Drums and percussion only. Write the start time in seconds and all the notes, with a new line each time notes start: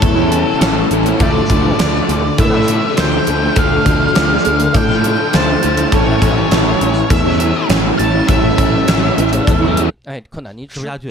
0.02 kick, closed hi-hat
0.32 closed hi-hat
0.61 snare, closed hi-hat
0.91 closed hi-hat
1.06 closed hi-hat
1.20 kick, closed hi-hat
1.50 kick, closed hi-hat
1.79 snare, closed hi-hat
2.09 closed hi-hat
2.38 kick, closed hi-hat
2.68 closed hi-hat
2.97 snare, closed hi-hat
3.27 closed hi-hat
3.56 kick, closed hi-hat
3.86 kick, closed hi-hat
4.15 snare, closed hi-hat
4.45 closed hi-hat
4.60 closed hi-hat
4.74 kick, closed hi-hat
5.04 closed hi-hat
5.33 snare, closed hi-hat
5.63 closed hi-hat
5.77 closed hi-hat
5.92 kick, closed hi-hat
6.22 kick, closed hi-hat
6.51 snare, closed hi-hat
6.81 closed hi-hat
7.10 kick, closed hi-hat
7.40 closed hi-hat
7.70 snare, closed hi-hat
7.99 closed hi-hat
8.29 kick, closed hi-hat
8.58 kick, closed hi-hat
8.88 snare, closed hi-hat
9.18 closed hi-hat
9.33 closed hi-hat
9.47 kick, closed hi-hat
9.77 closed hi-hat